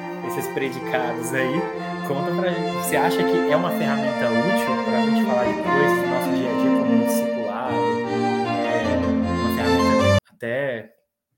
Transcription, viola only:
0.00 0.62 F3 medium
0.60 1.74 E3 medium
1.75 2.88 F3 medium
2.90 3.66 C4 medium
3.69 4.06 A3 medium
4.07 4.84 A#3 medium
4.84 5.25 A3 medium
5.23 5.65 G3 medium
5.63 6.04 F3 medium
6.04 6.45 F3 medium
6.43 7.46 A#3 medium
7.67 7.88 D4 medium
7.87 8.09 A#3 medium
8.07 8.28 D4 medium
8.26 8.45 A#3 medium
8.45 8.66 D4 medium
8.64 8.83 A#3 medium
8.83 9.05 C4 medium
9.03 9.24 A3 medium
9.22 9.43 C4 medium
9.42 9.60 A3 medium
9.60 9.81 C4 medium
9.80 9.99 A3 medium
9.99 10.19 G3 medium

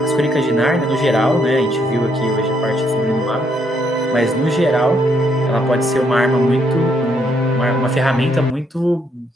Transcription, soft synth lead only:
0.00 0.96 A4 loud
0.94 2.08 G4 loud
2.07 3.22 A4 loud
3.21 4.34 B4 loud
4.32 5.48 A4 loud
5.46 6.60 G4 loud
6.58 7.19 A4 loud
7.18 8.31 B4 loud

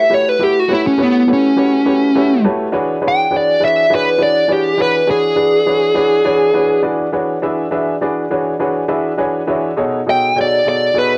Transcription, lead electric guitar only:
0.00 0.12 E5 medium
0.14 0.29 C#5 medium
0.29 0.41 B4 medium
0.44 0.60 G4 medium
0.60 0.71 F#4 medium
0.74 0.86 E4 medium
0.87 1.00 C#4 medium
1.02 1.29 B3 medium
1.33 2.44 C#4 medium
3.08 3.34 G5 medium
3.37 3.63 D5 medium
3.65 3.92 E5 medium
3.95 4.22 B4 medium
4.23 4.50 D5 medium
4.52 4.80 G4 medium
4.82 5.09 B4 medium
5.10 6.82 G#4 medium
10.10 10.37 G5 medium
10.41 10.67 D5 medium
10.69 10.96 D5 medium
10.98 11.18 B4 medium

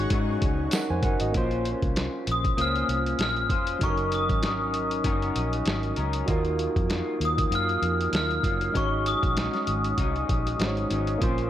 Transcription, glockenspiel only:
2.32 2.61 D#6 medium
2.61 3.21 F6 medium
3.22 3.84 F6 loud
3.83 4.14 C#6 medium
4.15 5.94 D#6 medium
7.25 7.55 D#6 medium
7.55 8.15 F6 loud
8.16 8.78 F6 loud
8.77 9.08 C#6 medium
9.08 10.88 D#6 medium

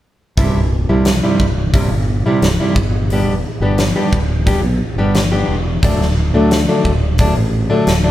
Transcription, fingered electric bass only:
0.37 0.53 C1 medium
0.55 0.85 C1 medium
0.90 1.19 C2 medium
1.40 1.85 C1 medium
1.92 2.22 G1 medium
2.42 2.57 C1 medium
2.76 3.27 G1 medium
3.27 3.42 E1 medium
3.60 3.91 G1 medium
4.12 4.58 D1 medium
4.63 4.78 B1 medium
4.96 5.42 G1 medium
5.49 5.79 E1 medium
5.83 5.98 D1 medium
5.99 6.30 D1 medium
6.34 6.64 D2 medium
6.85 7.30 D1 medium
7.37 7.67 A1 medium
7.87 8.11 D1 medium

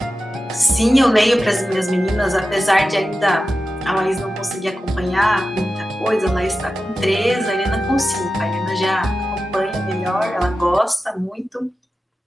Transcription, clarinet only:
0.01 0.09 F5 loud
0.20 0.37 F#5 medium
0.35 0.92 G#5 loud
0.91 1.06 F5 medium
1.04 1.43 D#5 medium
1.42 1.73 C5 medium
1.74 2.46 C5 medium
2.44 3.00 D#5 loud
2.98 3.26 F5 medium
3.24 3.31 G#5 medium
3.29 3.82 G5 medium
3.83 4.83 G5 medium
5.21 6.28 G#5 loud
6.26 6.59 F5 loud
6.60 6.68 D#5 medium
6.75 7.09 D#5 medium
7.14 7.28 F5 loud
7.29 8.01 G5 loud
7.99 9.06 A#5 loud
9.04 9.37 G#5 loud
9.38 9.46 G5 medium
9.54 9.94 G5 loud
9.93 10.09 G#5 loud
10.07 10.50 C#5 medium
10.77 10.80 D#5 loud

